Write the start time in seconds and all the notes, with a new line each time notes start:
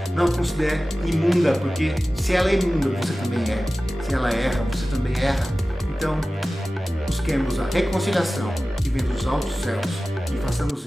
Already playing: G3 G4 A#4 F5
0.01 F#2
0.06 closed hi-hat
0.27 A#1, closed hi-hat
0.31 closed hi-hat
0.34 closed hi-hat
0.38 cross-stick
0.48 G1, closed hi-hat
0.60 cross-stick
0.69 closed hi-hat
0.91 G1, closed hi-hat
1.12 G2, closed hi-hat
1.33 snare, closed hi-hat
1.55 closed hi-hat
1.76 closed hi-hat
1.97 A#1, kick, closed hi-hat
2.01 closed hi-hat
2.04 closed hi-hat
2.18 G1, kick, closed hi-hat
2.30 cross-stick
2.40 kick, closed hi-hat
2.61 G1, closed hi-hat
2.82 G2, cross-stick, closed hi-hat
3.03 snare, closed hi-hat
3.25 closed hi-hat
3.36 cross-stick
3.46 closed hi-hat
3.67 A#1, closed hi-hat
3.71 closed hi-hat
3.74 closed hi-hat
3.79 cross-stick
3.89 G1, closed hi-hat
4.00 cross-stick
4.10 kick, closed hi-hat
4.31 G1, closed hi-hat
4.52 G1, cross-stick, closed hi-hat
4.74 snare, closed hi-hat
4.95 G1, closed hi-hat
5.16 snare, closed hi-hat
5.28 kick, snare
5.38 A1, kick, closed hi-hat
5.41 closed hi-hat
5.45 closed hi-hat
5.49 mid tom
5.59 G1 D5, kick, closed hi-hat
5.70 cross-stick
5.80 kick, closed hi-hat
6.01 G1, closed hi-hat
6.23 G2, cross-stick, closed hi-hat
6.44 snare, closed hi-hat
6.65 closed hi-hat
6.77 cross-stick
6.86 closed hi-hat
7.08 A#1, closed hi-hat
7.12 closed hi-hat
7.15 closed hi-hat
7.19 cross-stick
7.29 G1, closed hi-hat
7.40 cross-stick
7.50 closed hi-hat
7.72 G1, closed hi-hat
7.93 G2, closed hi-hat
8.14 snare, closed hi-hat
8.35 closed hi-hat
8.57 closed hi-hat
8.78 A#1, kick, closed hi-hat
8.82 closed hi-hat
8.85 closed hi-hat
8.99 G1, kick, closed hi-hat
9.11 cross-stick
9.20 kick, closed hi-hat
9.42 G1, closed hi-hat
9.63 G2, cross-stick, closed hi-hat
9.84 snare, closed hi-hat
10.06 closed hi-hat
10.17 cross-stick
10.27 closed hi-hat
10.48 A#1, closed hi-hat
10.52 closed hi-hat
10.55 closed hi-hat
10.60 cross-stick